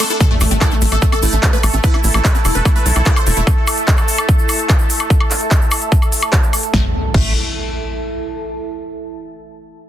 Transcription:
Already playing: A3 D4
0.00 A3 A4, open hi-hat, ride, high woodblock, shaker
0.10 E4 A4, closed hi-hat, shaker
0.20 A3 E4 A4, kick, closed hi-hat, impact, shaker
0.31 A3 A4
0.41 A1 A3, open hi-hat, high woodblock, shaker
0.51 A1 A3 C4, closed hi-hat, shaker
0.61 E4 A4 E5, kick, clap, closed hi-hat, high woodblock, shaker
0.71 A3 B3 A5, shaker
0.81 A1 A3, open hi-hat, shaker
0.92 A1 A3 A4, closed hi-hat, high woodblock, shaker
1.02 A3, kick, closed hi-hat, shaker
1.12 C4 A4, high woodblock, shaker
1.22 A1 A3 E4, open hi-hat, shaker
1.33 A1 A3 B3, closed hi-hat, shaker
1.43 A3, kick, clap, closed hi-hat, high woodblock, shaker
1.53 A3 B4, shaker
1.63 A1 A3, open hi-hat, high woodblock, shaker
1.73 A1 A3 C4, closed hi-hat, shaker
1.83 E4 B4, kick, closed hi-hat, shaker
1.94 B3 E4, high woodblock
2.04 A1 A3 E4, open hi-hat, shaker
2.14 A1 A3 E4, closed hi-hat, high woodblock, shaker
2.25 A3 B4, kick, clap, closed hi-hat, shaker
2.35 C4 E4, shaker
2.45 E1 E4, open hi-hat, high woodblock, shaker
2.55 E1 B3 B4, closed hi-hat, shaker
2.65 A3 E4, kick, closed hi-hat, high woodblock, shaker
2.76 A3 B4, shaker
2.86 B1 A3 E4, open hi-hat, shaker
2.96 B1 C4 E4, closed hi-hat, high woodblock, shaker
3.05 E4, kick, clap, closed hi-hat, shaker
3.16 B3 C5, high woodblock, shaker
3.27 E1 A3 E4, open hi-hat, shaker
3.37 E1 A3 E4, closed hi-hat, shaker
3.47 kick, closed hi-hat, high woodblock, shaker
3.67 open hi-hat, high woodblock, shaker
3.77 closed hi-hat, shaker
3.88 kick, clap, closed hi-hat, shaker
3.97 high woodblock, shaker
4.08 open hi-hat, shaker
4.18 closed hi-hat, high woodblock, shaker
4.29 kick, closed hi-hat, shaker
4.39 shaker
4.49 open hi-hat, high woodblock, shaker
4.59 closed hi-hat, shaker
4.69 kick, clap, closed hi-hat, high woodblock, shaker
4.79 shaker
4.90 open hi-hat, shaker
5.00 closed hi-hat, high woodblock, shaker
5.10 kick, closed hi-hat, shaker
5.20 high woodblock
5.31 clap, open hi-hat, shaker
5.41 closed hi-hat, shaker
5.51 kick, clap, closed hi-hat, high woodblock, shaker
5.62 shaker
5.71 open hi-hat, high woodblock, shaker
5.81 closed hi-hat, shaker
5.92 kick, closed hi-hat, shaker
6.02 high woodblock, shaker
6.12 open hi-hat, shaker
6.23 high woodblock, shaker
6.33 kick, clap, closed hi-hat, shaker
6.43 shaker
6.53 open hi-hat, high woodblock, shaker
6.63 closed hi-hat, shaker
6.74 A1 A3 E4, kick, snare, impact
6.80 A4
6.86 E5
6.92 A5
7.14 A1 A3, kick, crash

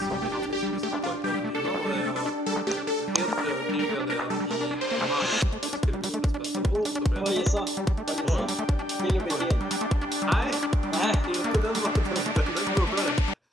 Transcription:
Already playing: D4 G4 D5 G5, impact
0.01 G3
0.12 G3, clap
0.22 A3
0.32 D4
0.42 D4
0.53 G4
0.63 G3
0.73 G3
0.83 A3 G4
0.93 D4, clap
1.04 D4 F4
1.24 G3 G4
1.34 G3
1.44 A3
1.55 D4 A4
1.65 D4
1.75 clap
1.85 G3
1.95 G3
2.06 A3
2.16 D4 A4
2.26 D4
2.46 G3 A4
2.57 G3, clap
2.67 A3 G4
2.77 D4
2.87 D4 A4
3.08 G3
3.18 G3 A#4
3.28 A3
3.38 D4, clap
3.48 D4
3.69 G3
3.79 G3 A#4
3.89 A3
3.99 D4
4.10 D4 A#4
4.20 clap
4.30 G3 A4
4.40 G3
4.50 A3 A#4
4.61 D4, reverse cymbal
4.71 D4
4.81 C5
4.91 A#3
5.01 A3, clap
5.22 G3
5.32 A3
5.42 G3 D4, kick, closed hi-hat, riser
5.53 A3, closed hi-hat
5.63 D4, open hi-hat
5.73 D4, closed hi-hat
5.83 kick, closed hi-hat
5.93 G3 G4, closed hi-hat
6.04 G3, open hi-hat
6.14 A3, closed hi-hat
6.20 D4 D5, kick, closed hi-hat
6.34 D4, closed hi-hat
6.44 open hi-hat
6.55 G3, closed hi-hat
6.65 G3, kick, closed hi-hat
6.75 A3, closed hi-hat
6.85 D4, open hi-hat
6.95 D4 G5, closed hi-hat
7.06 kick, closed hi-hat
7.16 G3, closed hi-hat
7.26 G3, open hi-hat
7.36 A3, closed hi-hat
7.46 D4, kick, closed hi-hat
7.57 D4, closed hi-hat
7.67 open hi-hat
7.77 G3, closed hi-hat
7.87 G3, kick, closed hi-hat
7.97 A3, closed hi-hat
8.08 D4, open hi-hat
8.18 D4, closed hi-hat
8.28 kick, closed hi-hat
8.38 G3, closed hi-hat
8.48 G3, open hi-hat
8.59 A3, closed hi-hat
8.69 D4, kick, closed hi-hat
8.79 D4, closed hi-hat
8.89 open hi-hat
8.99 G3, closed hi-hat
9.10 G3, kick, closed hi-hat
9.20 A3, closed hi-hat
9.30 D4, open hi-hat
9.40 D4, closed hi-hat
9.50 kick, closed hi-hat
9.61 G3, closed hi-hat
9.71 G3, open hi-hat
9.81 A3, closed hi-hat
9.91 D4, kick, closed hi-hat
10.01 D4, closed hi-hat
10.12 open hi-hat
10.22 G3, closed hi-hat
10.32 G3, kick, closed hi-hat
10.42 A3, closed hi-hat
10.52 D4, open hi-hat
10.63 D4, closed hi-hat
10.73 kick, closed hi-hat
10.83 G3, closed hi-hat
10.93 G3, open hi-hat
11.03 A3, closed hi-hat
11.14 D4, kick, closed hi-hat
11.24 D4, closed hi-hat
11.34 open hi-hat
11.44 A#3, closed hi-hat
11.55 A3, kick, closed hi-hat
11.65 closed hi-hat
11.75 G3, open hi-hat
11.85 A3, closed hi-hat
11.95 kick, closed hi-hat
12.06 G3, closed hi-hat
12.16 G3, open hi-hat
12.26 A3, closed hi-hat
12.36 D4, kick, closed hi-hat
12.46 D4, closed hi-hat
12.57 open hi-hat
12.67 G3, closed hi-hat
12.77 G3, kick, closed hi-hat
12.87 A3, closed hi-hat
12.97 D4, open hi-hat
13.08 D4, closed hi-hat
13.18 kick, closed hi-hat
13.28 G3, closed hi-hat

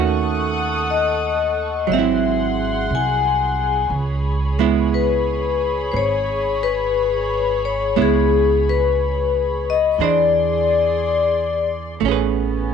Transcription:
Already playing: D#2 D#3 A3 C#4 F#4 A4 F#5 C#6 D#6
0.90 D#5
1.87 G#1 F#3 G#4 F#5 C6
1.92 C4 E5
1.99 E4
2.90 C2
2.95 G#5
3.90 C#2 C#5 B5
4.59 G#3 B3 E4
4.94 B4
5.92 G#1 C5
5.97 C#5
6.63 B4
7.65 C#5
7.96 C#2 G#3 B3 E4
8.02 G#4
8.69 B4
9.70 D#5
9.98 E2 E3 D4 G#4 C5 D5 C6
10.04 D5
12.00 A1 A3 B3 C#4
12.05 C#4 G#4
12.12 B4

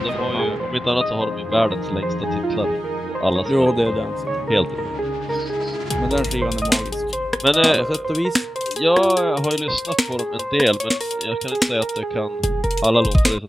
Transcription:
Already playing: F2 F3 D#4 G#4, downlifter
0.09 D#5
0.19 C5
0.39 G#4
0.60 C5
1.01 D#5
1.21 C5
1.52 C5
1.72 A#4
2.03 C5
2.23 G#4
2.43 F4
2.64 C#2 C#3 G#4, riser
2.84 A#4
3.15 C5
3.35 C#5
3.46 A#4
3.66 G#4
3.86 C5
4.27 C#5
4.47 A#4
4.78 A#4
4.99 G#4
5.29 A#4
5.50 G#4
5.90 G#4, closed hi-hat, impact
6.11 A#4, closed hi-hat
6.18 closed hi-hat
6.24 closed hi-hat
6.31 closed hi-hat
6.42 C5
6.52 closed hi-hat
6.58 D#5, closed hi-hat
6.65 closed hi-hat
6.72 C5, finger snap, snare, closed hi-hat
6.79 closed hi-hat
6.86 closed hi-hat
6.92 G#4, closed hi-hat
7.13 C5, closed hi-hat
7.33 cross-stick, closed hi-hat
7.40 closed hi-hat
7.47 closed hi-hat
7.54 D#5, closed hi-hat
7.64 snare
7.74 C5, closed hi-hat
7.94 closed hi-hat
8.05 C5
8.15 closed hi-hat
8.25 A#4
8.35 finger snap, snare, closed hi-hat
8.56 C5, closed hi-hat
8.61 closed hi-hat
8.66 closed hi-hat
8.71 closed hi-hat
8.76 G#4, closed hi-hat
8.96 F4, cross-stick, closed hi-hat
9.03 closed hi-hat
9.10 closed hi-hat
9.17 G#4, closed hi-hat
9.37 A#4, closed hi-hat
9.44 closed hi-hat
9.51 closed hi-hat
9.58 closed hi-hat
9.68 C5
9.78 closed hi-hat
9.85 C#5, closed hi-hat
9.92 closed hi-hat
9.98 A#4, finger snap, snare, closed hi-hat
10.06 closed hi-hat
10.12 closed hi-hat
10.19 G#4, closed hi-hat
10.39 C5, closed hi-hat
10.60 cross-stick, closed hi-hat
10.67 closed hi-hat
10.73 closed hi-hat
10.80 C#5, closed hi-hat
10.90 snare
11.01 A#4, closed hi-hat, open hi-hat
11.11 closed hi-hat
11.21 closed hi-hat
11.31 A#4
11.41 closed hi-hat
11.48 G#4, closed hi-hat
11.55 closed hi-hat
11.62 finger snap, snare, closed hi-hat
11.82 A#4, closed hi-hat
11.89 closed hi-hat
11.96 closed hi-hat
12.03 G#4
12.43 F1 G#4, closed hi-hat
12.64 F1 A#4, closed hi-hat
12.71 closed hi-hat
12.77 closed hi-hat
12.84 closed hi-hat
12.94 C5
13.05 F1, closed hi-hat
13.12 D#5, kick, closed hi-hat
13.18 closed hi-hat
13.25 C5, finger snap, snare, closed hi-hat
13.32 closed hi-hat

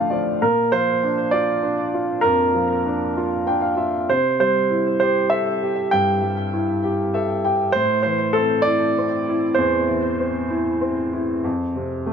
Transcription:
Already playing: A1 A2 D3 F3 A3 F5
0.10 F3 D5
0.41 A#2 A#4
0.72 F3 C5
1.03 D4
1.31 F4 D5
1.63 D4
1.94 F4
2.21 F2 A#4
2.54 F3
2.86 D4
3.17 F4
3.47 D4 G5
3.61 F5
3.76 F4 E5
4.09 C3 C5
4.40 G3 C5
4.71 E4
5.00 G4 C5
5.30 A4 E5
5.63 G4
5.91 G2 G5
6.23 G3
6.53 E4
6.84 G4
7.14 A4 E5
7.44 G4 G5
7.72 A2 C5
8.03 E3 C5
8.33 C4 A4
8.62 D5
8.67 E4
8.98 C4
9.29 E4
9.55 E2 C5
9.89 E3
10.20 C4
10.51 E4
10.81 C4
11.13 E4
11.44 F2
11.75 C3
12.06 A3

